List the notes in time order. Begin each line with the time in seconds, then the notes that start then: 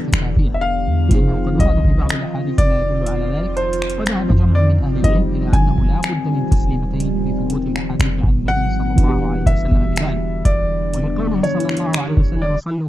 Already playing: D3 E3 G3 B3 D4 G4 G5
0.13 E1, finger snap, closed hi-hat
0.36 E1, kick
0.54 E5
0.61 F5
0.86 E2
1.08 F1 D#3 F3 C4 F4, kick, closed hi-hat
1.12 D#4 G#4
1.59 C2 D#5, kick, closed hi-hat
1.84 kick
2.09 finger snap, closed hi-hat
2.58 F1 D5, kick, closed hi-hat
3.06 closed hi-hat
3.57 C5, closed hi-hat
3.73 closed hi-hat
3.82 finger snap
3.90 closed hi-hat
4.06 finger snap, closed hi-hat
4.30 F2, kick
4.55 D5
4.80 G1
5.02 F1 F3 G3 C4 D#5, kick, closed hi-hat
5.06 G3 D#4
5.53 F1 G#5, kick, closed hi-hat
5.78 kick
6.03 finger snap, closed hi-hat
6.52 D#1, kick, closed hi-hat
7.00 closed hi-hat
7.50 closed hi-hat
7.76 finger snap
7.99 F1, finger snap, closed hi-hat
8.23 G#1, kick
8.48 F#5
8.95 E1 D3 E3 G3 B3 D4, kick, closed hi-hat
8.99 D4 F#4
9.08 G4
9.46 E1 E5, kick, closed hi-hat
9.71 E1, kick
9.96 finger snap, closed hi-hat
10.45 E1 D5, kick, closed hi-hat
10.93 closed hi-hat
11.43 C#5, closed hi-hat
11.60 closed hi-hat
11.69 finger snap
11.77 closed hi-hat
11.93 finger snap, closed hi-hat
12.17 E1, kick
12.42 D5